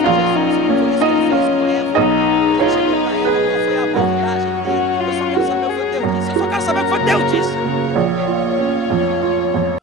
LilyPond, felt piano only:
\new Staff \with { instrumentName = "Felt piano" } { \time 3/4 \key fis \major \tempo 4 = 94 << { eis''4. dis''8 eis''8 r8 | dis''4 cis''4 b'4 | ais'2 r4 | r2. |
r2. | } \\ { ais,,4 ais4 <eis' cis''>4 | b,,4 dis'4 gis'4 | fis,4 cis'4 <fis' ais'>4 | fis,8 fis'8 cis'8 cis8 fis'8 cis8 |
ais,,8 eis'8 cis'8 eis,8 eis'8 eis,8 | } >> }